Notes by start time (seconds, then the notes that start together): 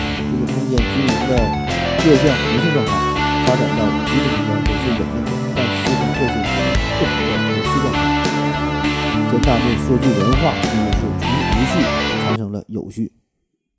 Already playing: D2 D3 A3 D4
0.17 D2 D3 A3
0.47 C3 D3 A3, open hi-hat
0.78 G2 D3 A3 D4, kick
1.07 D2 D3 A3 A5, snare, open hi-hat
1.21 F#5
1.38 D2 D3 A3 A5, kick
1.53 F#5
1.67 F1 F2 C3 F3 F5, snare
1.85 D5
1.98 C2 C3 G3 C4 E5, snare
2.13 D5, snare
2.26 D2 D3 A3 D4 A4 B4 E5, crash
2.45 A4
2.56 A2 D3 A3 B4
2.75 A4
2.87 D2 D3 A3 F#4, open hi-hat
3.15 D2 D3 A3 D4
3.46 D3 A3, snare, open hi-hat
3.77 D2 D3 A3
4.07 D2 D3 A3 D4, open hi-hat
4.36 A2 D3 A3
4.65 D2 D3 A3 D4 B4, kick, open hi-hat
4.96 D2 D3 A3
5.25 C3 D3 A3, open hi-hat
5.55 G2 D3 A3 D4
5.85 D2 D3 A3 A5, snare, open hi-hat
6.01 F#5
6.14 D2 D3 A3 A5
6.29 F#5
6.43 C2 C3 G3 C4 G4 D5 F5, open hi-hat
6.59 D5
6.74 A1 A2 E3 A3 E4 B4 E5, kick, crash
6.90 D5
7.03 D2 D3 A3 D4 A4 B4 E5
7.20 A4
7.33 A2 D3 A3 B4
7.49 A4
7.65 D2 D3 A3 F#4, open hi-hat
7.93 D2 D3 A3 D4
8.24 D3 A3, snare, open hi-hat
8.54 D2 D3 A3
8.84 D2 D3 A3 D4, open hi-hat
9.14 A2 D3 A3
9.43 D2 D3 A3 D4 D5, kick, open hi-hat
9.73 D2 D3 A3
10.03 C3 D3 A3 C5, open hi-hat
10.20 D5
10.33 G2 D3 A3 D4 F5, kick
10.62 D2 D3 A3 F#5, snare, open hi-hat
10.93 F#2 D3 A3, kick
11.22 F1 F2 C3 F3 F4 C5 G5 B5, open hi-hat
11.41 A5
11.51 C2 C3 G3 C4 G4 D5, kick, crash
11.55 F#5
11.71 E5
11.81 D2 D3 A3 D4 F#4 A4 E5
11.86 D5
12.00 B4
12.11 A2 D3 A3
12.16 A4
12.30 F#4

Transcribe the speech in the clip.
这个空间均匀的各项同性状态，发展到集中的都是稳定的，但时空特性可能不同的有序状态。简单的说句人话，那就是从无序产生了有序。